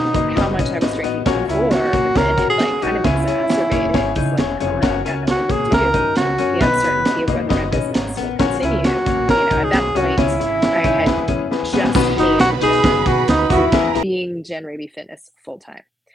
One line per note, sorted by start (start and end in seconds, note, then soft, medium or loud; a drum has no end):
0.00 0.10 B2 medium
0.00 0.11 B2 medium
0.00 0.78 D#4 medium
0.05 snare soft
0.13 0.32 F#1 medium
0.13 0.32 A#3 medium
0.13 0.30 D#4 medium
0.13 0.30 F#4 medium
0.13 0.31 B4 medium
0.13 0.31 D#5 medium
0.13 kick medium
0.13 closed hi-hat medium
0.36 0.55 F#1 medium
0.36 0.53 D#4 loud
0.36 0.53 F#4 medium
0.36 0.53 B4 loud
0.36 0.53 D#5 loud
0.36 kick medium
0.36 snare loud
0.36 closed hi-hat medium
0.58 0.77 B2 medium
0.58 0.77 C#4 medium
0.58 0.75 D#4 medium
0.58 0.75 F#4 medium
0.58 0.75 B4 medium
0.58 0.76 D#5 medium
0.58 kick medium
0.58 closed hi-hat medium
0.81 0.99 G#1 medium
0.81 0.98 D#4 medium
0.81 0.98 F#4 medium
0.81 0.98 B4 medium
0.81 0.98 D#5 medium
0.81 snare medium
0.81 closed hi-hat medium
1.03 1.22 A1 medium
1.03 1.22 B3 medium
1.03 1.20 D#4 medium
1.03 1.20 F#4 medium
1.03 1.20 B4 medium
1.03 1.20 D#5 medium
1.03 closed hi-hat medium
1.26 1.44 A#1 loud
1.26 1.89 A#2 medium
1.26 1.42 C#4 loud
1.26 1.44 F#4 medium
1.26 1.42 F#4 medium
1.26 1.43 A#4 medium
1.26 1.43 C#5 loud
1.26 kick loud
1.26 snare loud
1.26 closed hi-hat medium
1.48 1.75 C#2 medium
1.48 1.66 C#4 medium
1.48 1.65 C#4 medium
1.48 1.72 E4 medium
1.48 1.65 F#4 medium
1.48 1.65 A#4 medium
1.48 1.65 C#5 medium
1.48 closed hi-hat medium
1.70 1.87 C#4 medium
1.70 1.87 F#4 medium
1.70 2.19 F#4 medium
1.70 1.87 A#4 medium
1.70 1.87 C#5 medium
1.70 snare loud
1.70 closed hi-hat medium
1.84 snare soft
1.92 2.02 A#1 medium
1.92 2.11 A#3 medium
1.92 2.09 C#4 medium
1.92 2.09 F#4 medium
1.92 2.09 A#4 medium
1.92 2.10 C#5 medium
1.92 kick medium
1.92 closed hi-hat medium
2.04 2.13 A#1 medium
2.14 2.34 C#2 medium
2.14 2.31 C#4 medium
2.14 2.31 F#4 medium
2.14 2.32 A#4 medium
2.14 2.49 A#4 loud
2.14 2.32 C#5 loud
2.14 kick medium
2.14 snare loud
2.14 closed hi-hat medium
2.37 2.54 C#4 medium
2.37 2.54 F#4 medium
2.37 2.56 F#4 medium
2.37 2.54 A#4 medium
2.37 2.54 C#5 medium
2.37 kick medium
2.37 closed hi-hat medium
2.50 2.85 G#4 medium
2.59 2.76 C#4 medium
2.59 2.76 F#4 medium
2.59 2.76 A#4 medium
2.59 2.77 C#5 medium
2.59 snare loud
2.59 closed hi-hat medium
2.71 muted upright bass stroke soft
2.82 3.00 A#1 medium
2.82 2.98 C#4 medium
2.82 3.01 D#4 medium
2.82 2.99 F#4 medium
2.82 3.07 F#4 medium
2.82 2.99 A#4 medium
2.82 2.99 C#5 medium
2.82 closed hi-hat medium
3.04 3.22 C#2 loud
3.04 3.67 C#3 medium
3.04 3.20 C#4 medium
3.04 3.23 C#4 medium
3.04 3.21 E4 medium
3.04 4.61 E4 medium
3.04 3.21 G#4 medium
3.04 3.21 C#5 medium
3.04 kick medium
3.04 snare medium
3.04 closed hi-hat medium
3.27 3.43 C#4 medium
3.27 3.45 C#4 medium
3.27 3.43 E4 medium
3.27 3.44 G#4 medium
3.27 3.44 C#5 medium
3.27 closed hi-hat medium
3.48 3.65 C#4 medium
3.48 3.65 E4 medium
3.48 3.66 G#4 medium
3.48 3.66 C#5 medium
3.48 snare loud
3.48 closed hi-hat medium
3.71 3.81 E1 medium
3.71 3.90 A#3 medium
3.71 3.88 C#4 medium
3.71 3.88 E4 medium
3.71 3.88 G#4 medium
3.71 3.88 C#5 medium
3.71 kick medium
3.71 closed hi-hat medium
3.83 3.92 E1 medium
3.93 4.12 G#1 medium
3.93 4.10 C#4 loud
3.93 4.10 E4 medium
3.93 4.10 G#4 loud
3.93 4.10 C#5 loud
3.93 kick medium
3.93 snare loud
3.93 closed hi-hat medium
4.15 4.34 C#3 medium
4.15 4.33 C#4 medium
4.15 4.34 D#4 medium
4.15 4.33 E4 medium
4.15 4.33 G#4 medium
4.15 4.33 C#5 medium
4.15 kick medium
4.15 closed hi-hat medium
4.37 4.56 E1 medium
4.37 4.55 C#4 medium
4.37 4.55 E4 medium
4.37 4.55 G#4 medium
4.37 4.55 C#5 medium
4.37 snare medium
4.37 closed hi-hat medium
4.60 4.78 F1 medium
4.60 4.77 C#4 medium
4.60 4.79 C#4 medium
4.60 4.77 E4 medium
4.60 4.77 G#4 medium
4.60 4.77 C#5 medium
4.60 closed hi-hat medium
4.82 5.01 F#1 medium
4.82 4.99 C#4 loud
4.82 4.99 F#4 loud
4.82 5.01 F#4 medium
4.82 4.99 A#4 loud
4.82 4.99 C#5 loud
4.82 kick loud
4.82 snare loud
4.82 closed hi-hat medium
5.05 5.32 C#2 medium
5.05 5.21 C#4 medium
5.05 5.23 C#4 medium
5.05 5.21 F#4 medium
5.05 5.22 A#4 medium
5.05 5.22 C#5 medium
5.05 closed hi-hat medium
5.26 5.43 C#4 medium
5.26 5.43 F#4 medium
5.26 5.44 A#4 medium
5.26 5.44 C#5 medium
5.26 snare loud
5.26 closed hi-hat medium
5.30 5.53 F#4 medium
5.48 5.59 A#1 medium
5.48 5.68 A#3 medium
5.48 5.65 C#4 medium
5.48 5.65 F#4 medium
5.48 5.73 G#4 medium
5.48 5.65 A#4 medium
5.48 5.66 C#5 medium
5.48 kick medium
5.48 closed hi-hat medium
5.60 5.70 A#1 medium
5.70 5.90 C#2 medium
5.70 5.87 C#4 medium
5.70 5.87 F#4 medium
5.70 5.88 A#4 medium
5.70 6.14 A#4 loud
5.70 5.88 E5 medium
5.70 kick medium
5.70 snare loud
5.70 closed hi-hat medium
5.93 6.12 F#2 medium
5.93 6.10 C#4 medium
5.93 6.12 D#4 medium
5.93 6.10 F#4 medium
5.93 6.10 A#4 medium
5.93 6.10 D#5 medium
5.93 kick medium
5.93 closed hi-hat medium
6.16 6.34 C#2 medium
6.16 6.33 C#4 medium
6.16 6.33 F#4 medium
6.16 6.63 F#4 medium
6.16 6.33 A#4 medium
6.16 6.33 C#5 medium
6.16 snare medium
6.16 closed hi-hat medium
6.38 6.57 F#2 medium
6.38 6.55 C#4 medium
6.38 6.57 C#4 medium
6.38 6.55 F#4 medium
6.38 6.55 A#4 medium
6.38 6.55 C#5 medium
6.38 closed hi-hat medium
6.61 6.79 B1 loud
6.61 7.24 B2 medium
6.61 6.79 B3 medium
6.61 6.77 D#4 medium
6.61 6.77 F#4 medium
6.61 7.28 B4 medium
6.61 6.78 B4 medium
6.61 6.78 D#5 loud
6.61 kick medium
6.61 snare medium
6.61 closed hi-hat medium
6.83 7.01 F#1 medium
6.83 7.01 B3 medium
6.83 6.99 D#4 medium
6.83 7.00 F#4 medium
6.83 7.00 B4 medium
6.83 7.00 C#5 medium
6.83 closed hi-hat medium
7.05 7.22 D#4 medium
7.05 7.22 F#4 medium
7.05 7.22 B4 medium
7.05 7.22 D#5 medium
7.05 snare loud
7.05 closed hi-hat medium
7.17 muted upright bass stroke soft
7.27 7.46 E1 medium
7.27 7.46 A#3 medium
7.27 7.44 D#4 medium
7.27 7.44 F#4 medium
7.27 7.44 B4 medium
7.27 7.44 D#5 medium
7.27 kick medium
7.27 closed hi-hat medium
7.49 7.68 F#1 medium
7.49 7.66 D#4 loud
7.49 7.66 F#4 loud
7.49 7.66 B4 medium
7.49 7.66 D#5 loud
7.49 kick medium
7.49 snare loud
7.49 closed hi-hat medium
7.71 7.90 B2 medium
7.71 7.90 C#4 medium
7.71 7.88 D#4 medium
7.71 7.88 F#4 medium
7.71 7.88 B4 medium
7.71 7.89 D#5 medium
7.71 kick medium
7.71 closed hi-hat medium
7.94 8.12 G#1 medium
7.94 8.16 C#5 soft
7.94 8.15 A#5 medium
7.94 snare medium
7.94 closed hi-hat medium
8.17 8.35 A1 medium
8.17 8.35 B3 medium
8.17 8.38 A#4 medium
8.17 8.59 F#5 medium
8.17 closed hi-hat medium
8.39 8.57 A#1 medium
8.39 9.02 A#2 medium
8.39 8.55 C#4 loud
8.39 8.55 F#4 medium
8.39 8.58 F#4 medium
8.39 8.55 A#4 loud
8.39 8.56 C#5 loud
8.39 kick medium
8.39 snare medium
8.39 closed hi-hat medium
8.61 8.88 C#2 medium
8.61 8.78 C#4 medium
8.61 8.80 C#4 medium
8.61 8.87 E4 medium
8.61 8.78 F#4 medium
8.61 8.78 A#4 medium
8.61 8.78 C#5 medium
8.61 closed hi-hat medium
8.84 9.00 C#4 medium
8.84 9.00 F#4 medium
8.84 9.29 F#4 medium
8.84 9.00 A#4 medium
8.84 9.00 C#5 medium
8.84 snare loud
8.84 closed hi-hat medium
8.97 snare soft
9.05 9.15 A#1 medium
9.05 9.24 A#3 medium
9.05 9.22 C#4 medium
9.05 9.22 F#4 medium
9.05 9.22 A#4 medium
9.05 9.22 C#5 medium
9.05 kick medium
9.05 closed hi-hat medium
9.17 9.26 A#1 medium
9.27 9.44 C#4 medium
9.27 9.44 F#4 medium
9.27 9.44 A#4 medium
9.27 9.66 A#4 loud
9.27 9.45 C#5 loud
9.27 kick medium
9.27 snare loud
9.27 closed hi-hat medium
9.40 muted upright bass stroke soft
9.49 9.69 C#2 medium
9.49 9.66 C#4 medium
9.49 9.69 D#4 medium
9.49 9.66 F#4 medium
9.49 9.66 A#4 medium
9.49 9.67 C#5 medium
9.49 kick medium
9.49 closed hi-hat medium
9.64 9.99 G#4 medium
9.72 9.91 B1 medium
9.72 9.89 C#4 medium
9.72 9.89 F#4 medium
9.72 9.89 A#4 medium
9.72 9.89 C#5 medium
9.72 snare medium
9.72 closed hi-hat medium
9.94 10.13 C2 medium
9.94 10.11 C#4 medium
9.94 10.13 C#4 medium
9.94 10.11 F#4 medium
9.94 10.18 F#4 medium
9.94 10.11 A#4 medium
9.94 10.11 C#5 medium
9.94 closed hi-hat medium
10.17 10.35 C#2 medium
10.17 10.80 C#3 medium
10.17 10.33 C#4 medium
10.17 10.36 C#4 medium
10.17 10.33 E4 medium
10.17 11.69 E4 medium
10.17 10.34 G#4 medium
10.17 10.34 C#5 medium
10.17 kick loud
10.17 snare medium
10.17 closed hi-hat medium
10.39 10.66 G#1 medium
10.39 10.55 C#4 medium
10.39 10.55 E4 medium
10.39 10.58 E4 medium
10.39 10.56 G#4 medium
10.39 10.56 C#5 medium
10.39 closed hi-hat medium
10.62 10.78 C#4 medium
10.62 10.78 E4 medium
10.62 10.78 G#4 medium
10.62 10.78 C#5 medium
10.62 snare loud
10.62 closed hi-hat medium
10.75 snare soft
10.84 10.93 E1 medium
10.84 11.00 C#4 medium
10.84 11.02 D#4 medium
10.84 11.00 E4 medium
10.84 11.00 G#4 medium
10.84 11.00 C#5 medium
10.84 kick medium
10.84 closed hi-hat medium
10.95 11.04 E1 medium
11.06 11.69 E3 medium
11.06 11.22 B3 loud
11.06 11.22 E4 medium
11.06 11.22 G#4 loud
11.06 11.23 B4 loud
11.06 kick medium
11.06 snare loud
11.06 closed hi-hat medium
11.17 11.26 E3 medium
11.28 11.37 E2 medium
11.28 11.44 B3 medium
11.28 11.46 C#4 medium
11.28 11.44 E4 medium
11.28 11.45 G#4 medium
11.28 11.45 B4 medium
11.28 kick medium
11.28 closed hi-hat medium
11.39 11.48 F#2 medium
11.51 11.67 B3 medium
11.51 11.67 E4 medium
11.51 11.67 G#4 medium
11.51 11.67 B4 medium
11.51 snare medium
11.62 11.70 E2 medium
11.72 11.81 A1 medium
11.72 11.89 B3 medium
11.72 11.91 B3 medium
11.72 11.89 E4 medium
11.72 11.89 G#4 medium
11.72 11.89 B4 medium
11.72 snare medium
11.84 11.93 A#1 medium
11.84 snare medium
11.94 12.13 B1 loud
11.94 12.58 B2 medium
11.94 12.11 B3 loud
11.94 12.13 B3 medium
11.94 12.11 D#4 loud
11.94 12.11 F#4 loud
11.94 13.68 B4 medium
11.94 12.11 B4 loud
11.94 13.68 B5 medium
11.94 kick loud
11.94 snare loud
11.94 crash medium
12.16 12.35 F#1 medium
12.16 12.33 B3 medium
12.16 12.33 D#4 medium
12.16 12.39 D#4 medium
12.16 12.33 F#4 medium
12.16 12.35 F#4 medium
12.16 12.33 B4 medium
12.16 closed hi-hat medium
12.39 12.57 B1 loud
12.39 12.55 B3 medium
12.39 12.55 D#4 medium
12.39 12.55 F#4 medium
12.39 12.50 F#4 loud
12.39 12.56 B4 medium
12.39 snare loud
12.39 closed hi-hat medium
12.61 12.79 B1 medium
12.61 12.78 B3 medium
12.61 12.79 D#4 medium
12.61 12.78 D#4 medium
12.61 12.78 F#4 medium
12.61 13.09 G#4 loud
12.61 12.78 B4 medium
12.61 closed hi-hat medium
12.73 closed hi-hat soft
12.84 13.01 F#1 medium
12.84 13.00 B3 loud
12.84 13.00 D#4 medium
12.84 13.00 F#4 medium
12.84 13.00 B4 loud
12.84 kick medium
12.84 snare loud
12.84 closed hi-hat medium
13.06 13.24 B2 loud
13.06 13.22 B3 medium
13.06 13.22 D#4 medium
13.06 13.22 F#4 medium
13.06 13.29 F#4 medium
13.06 13.24 G#4 medium
13.06 13.23 B4 medium
13.06 kick loud
13.06 closed hi-hat medium
13.28 13.46 D2 loud
13.28 13.37 D#3 medium
13.28 13.37 B3 medium
13.28 13.44 B3 medium
13.28 13.45 D#4 medium
13.28 13.54 D#4 medium
13.28 13.37 F#4 medium
13.28 13.45 F#4 medium
13.28 13.45 B4 medium
13.28 snare loud
13.28 closed hi-hat loud
13.49 13.68 D#2 loud
13.49 13.64 D#3 medium
13.49 13.64 B3 medium
13.49 13.66 B3 medium
13.49 13.67 D#4 medium
13.49 13.95 E4 medium
13.49 13.64 F#4 loud
13.49 13.68 F#4 medium
13.49 13.67 F#4 medium
13.49 13.67 B4 medium
13.49 kick loud
13.49 closed hi-hat medium
13.72 13.90 E2 medium
13.72 14.03 E3 medium
13.72 13.89 B3 loud
13.72 13.90 E4 medium
13.72 13.89 E4 medium
13.72 13.89 G#4 medium
13.72 14.03 A#4 medium
13.72 13.89 B4 loud
13.72 14.03 A#5 loud
13.72 kick loud
13.72 snare loud
13.72 closed hi-hat medium
13.94 14.03 B1 medium
13.94 14.03 B3 medium
13.94 14.03 E4 medium
13.94 14.03 G#4 medium
13.94 14.03 B4 medium
13.94 closed hi-hat medium